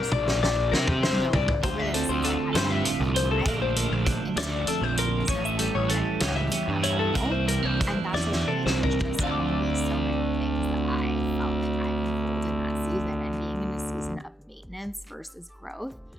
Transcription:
Already playing: A#4
0.12 A#1 D5, high tom
0.28 snare
0.43 D5, snare
0.72 C3 A#4, snare
0.87 G4, mid tom
1.03 C5, snare
1.33 C2 D5, floor tom
1.48 floor tom
1.63 D2 F4 C5, kick, closed hi-hat
1.80 E5
1.94 C4 A4, closed hi-hat
2.09 D2 C5
2.23 D3 F4 A4, closed hi-hat
2.53 G2 A4 C5, snare, closed hi-hat
2.71 E5
2.84 A2 F4, closed hi-hat
3.00 C2
3.15 C5, closed hi-hat
3.31 A4
3.45 A#1 A#2 D3 A3 D4 F4 A#4, kick, closed hi-hat
3.62 C5
3.76 A3 A#4, closed hi-hat
3.91 A#1 C5
4.05 D3 D4, kick, closed hi-hat
4.36 D2 E4 D5, snare, closed hi-hat
4.67 F2 D4 A4, closed hi-hat
4.81 A#1 C5
4.97 F4 A#4, closed hi-hat
5.28 A1 A2 C#4 C#5, kick, closed hi-hat
5.45 E5
5.59 G3 A4, closed hi-hat
5.75 A1 C#5
5.88 E3 C#4 A4, closed hi-hat
6.20 C#2 G4 C#5, snare, closed hi-hat
6.36 E5
6.51 E2 C#4, closed hi-hat
6.68 G2
6.83 E4 C#5, closed hi-hat
6.99 A4
7.14 C2 C3 E3 A#3 D4 E4 A#4, kick, closed hi-hat
7.32 C5
7.47 G3 A#4, closed hi-hat
7.63 C2 A#3 C5
7.79 E3 D4, kick, closed hi-hat
8.14 E2 E4 D5, snare
8.32 snare
8.47 C3 D4 A4
8.66 C2 C5, snare
8.83 A#4, floor tom
9.01 kick
9.18 D2 D3 D5, kick
9.23 C4 F4 A4 F5
9.27 A5
9.31 D6

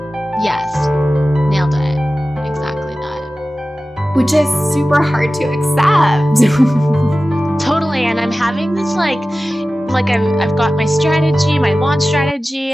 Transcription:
Already playing: A1 A2 E3 G4 B4 C5 E5 G5 B5
0.14 G5
0.33 A5
0.55 G5
0.73 D2 D3 C5
0.94 F#4
1.15 C5
1.35 B5
1.57 C5
1.76 F#5
1.97 G5
2.17 F#5
2.36 A3 C5
2.56 F#4
2.76 C5
2.96 B5
3.17 C5
3.37 F#5
3.57 G5
3.78 F#5
3.96 G2 B5
4.15 F#4
4.32 D4 D5 B5
4.52 D3
4.70 B5
4.89 F#4
5.07 D5 B5
5.26 D3
5.45 D3 B5
5.63 F#4
5.79 D4 D5
5.84 B5
5.99 D3
6.19 B5
6.36 F#4
6.55 D5 B5
6.75 D3
6.93 G2 C6
7.12 E4
7.31 D4 D5 C6
7.48 G3
7.66 C6
7.85 E4
8.03 D5 C6
8.22 G3
8.40 G3 C6
8.59 E4
8.76 D4 D5 C6
8.94 G3
9.12 C6
9.32 E4
9.50 D5 C6
9.68 G3
9.88 G2 B5
10.07 A4
10.25 B3 D5 B5
10.44 D3
10.62 B5
10.81 A4
10.98 D5 B5
11.17 D3
11.34 G2 B5
11.51 A4
11.68 B3 D5 B5
11.88 D3
12.06 B5
12.25 A4

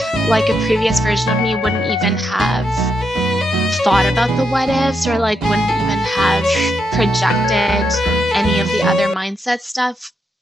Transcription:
0.01 E5
0.13 G#1 C#3 E3 A3 C#4 G#4 D#5
0.38 C#5
0.51 A1 C#3 E3 A3 C#4 G#4 B4
0.76 A4
0.89 B1 B2 F#3 A3 D#4 F#4
1.26 B2 F#3 A3 D#4 F#4 C#5
1.39 F#5
1.53 C#5
1.63 F#2 B2 F#3 A3 D#4 F#4 F#5
1.75 C#5
1.89 F#5
2.01 B2 F#3 A3 D#4 F#4 B4
2.38 B1 B2 F#3 A3 D#4 F#4 G#4
2.63 A4
2.77 B2 F#3 A3 D#4 F#4
3.02 B4
3.15 F#2 B2 F#3 A3 D#4 F#4
3.41 D#5
3.52 B2 F#3 A3 D#4 F#4
3.79 C#5
3.90 B1 B2 E3 B3 D4 G#4 B4
4.15 B4
4.28 B2 E3 B3 D4 G#4
4.67 E2 B2 E3 B3 D4 G#4
5.04 B2 E3 B3 D4 G#4
5.41 A1 C#3 E3 A3 C#4 G#4
5.68 A4
5.79 C#3 E3 A3 C#4 G#4
6.05 B4
6.17 E2 C#3 E3 A3 C#4 G#4
6.43 C#5
6.55 C#3 E3 A3 C#4 G#4 B4
6.79 A4
6.92 B1 B2 F#3 A3 D#4 F#4
7.30 B2 F#3 A3 D#4 F#4 B4
7.44 C#5
7.57 B4
7.68 C#2 B2 F#3 A3 D#4 F#4 B4
7.82 C#5
7.94 B4
8.05 D#2 B2 F#3 A3 D#4 F#4 B4
8.31 A4
8.43 E2 E3 F#3 B3 E4 G#4 B4
8.66 B4
8.81 E3 F#3 B3 E4 G#4 C#5

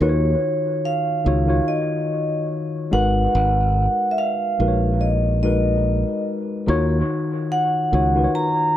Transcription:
0.00 D#2 D#3 D#4 F4 F#4 B4 C#5
0.09 C#5
0.85 F5
1.24 C#2 D#3 D#4 F4 F#4 C#5
1.46 D#3 D#4 F4 F#4 C#5
1.68 D#5
2.91 G#1 G#3 D#4 F#4 A#4 B4 F#5
3.35 G#1
4.11 E5
4.18 F5
4.59 A#1 G#3 D#4 F#4 A#4 B4
4.68 C#5
5.01 D#5
5.43 G#3 D#4 F#4 A#4 B4 D#5
6.67 D#2 D#3 D#4 F4 F#4 C#5
7.52 F#5
7.92 C#2 D#3 D#4 F4 F#4 C#5
8.15 D#3 D#4 F4 F#4 B4
8.24 C#5
8.35 A#5

